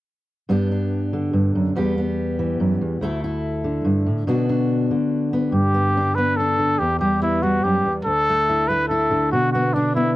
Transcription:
0.49 steel-string acoustic guitar G2 B3 D4 G4
0.72 steel-string acoustic guitar D4
1.13 steel-string acoustic guitar D3
1.33 steel-string acoustic guitar G2
1.55 steel-string acoustic guitar F#2
1.75 steel-string acoustic guitar E2 G3 B3 G4
1.98 steel-string acoustic guitar B3
2.39 steel-string acoustic guitar E3
2.60 steel-string acoustic guitar F#2
2.81 steel-string acoustic guitar E2
3.01 steel-string acoustic guitar D2 A3 E4 A4
3.24 steel-string acoustic guitar E4
3.64 steel-string acoustic guitar D3
3.85 steel-string acoustic guitar G2
4.06 steel-string acoustic guitar A2
4.27 steel-string acoustic guitar B2 B3 D4 F#4
4.49 steel-string acoustic guitar D4
4.91 steel-string acoustic guitar D3
5.33 steel-string acoustic guitar B3
5.52 steel-string acoustic guitar G2, trumpet G4
5.74 steel-string acoustic guitar B3
5.97 steel-string acoustic guitar D4
6.15 steel-string acoustic guitar B3, trumpet B4
6.37 steel-string acoustic guitar D4, trumpet A4
6.59 steel-string acoustic guitar D3
6.79 steel-string acoustic guitar E2, trumpet G4
7.00 steel-string acoustic guitar G3, trumpet G4
7.22 steel-string acoustic guitar B3, trumpet E4
7.42 steel-string acoustic guitar G3, trumpet F#4
7.64 steel-string acoustic guitar F#2, trumpet G4
7.85 steel-string acoustic guitar E2
8.05 steel-string acoustic guitar D2, trumpet A4
8.29 steel-string acoustic guitar A3
8.49 steel-string acoustic guitar E4
8.68 steel-string acoustic guitar A3, trumpet B4
8.89 steel-string acoustic guitar E4, trumpet A4
9.11 steel-string acoustic guitar D3
9.32 steel-string acoustic guitar B2, trumpet F#4
9.52 steel-string acoustic guitar B3, trumpet F#4
9.74 trumpet D4, steel-string acoustic guitar D4
9.95 steel-string acoustic guitar B3, trumpet E4

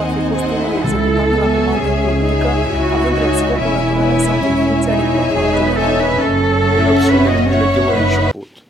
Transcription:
Already playing: double bass section D#2, cello section C4, viola section D#4, violin section C5 F#5 G#5
0.32 violin section C5 F#5 G#5
0.59 cello section E4
0.83 double bass section C#2, timpani C#3, viola section E4, cello section A4
1.31 viola section B3, violin section C#5 E5 G#5
1.78 double bass section C#2, viola section C#4, cello section G#4
2.22 viola section D#4, violin section C#5 E5 G#5
2.66 double bass section C#2, viola section E4, cello section F#4
3.11 viola section D#4, violin section C#5 E5 G#5
3.54 double bass section E1, viola section C#4, cello section E4, violin section C#5 G#5
3.58 violin section E5
3.98 viola section B3, violin section C#5 E5 G#5
4.42 double bass section E1, viola section C#4
4.86 cello section D#4, viola section E4, violin section C#5 E5 G#5
5.31 double bass section E1, viola section D#4, cello section G#4
5.54 cello section B4
5.76 cello section A4, violin section C#5 E5 G#5
5.99 cello section B4
6.19 double bass section F#1, viola section C#4, cello section A4
6.63 violin section C#5 E5 F#5
7.06 double bass section F#1, cello section B4
7.27 cello section D#5
7.48 cello section C#5, violin section C#5 E5 F#5
7.91 double bass section F#1, viola section D#4, cello section B4

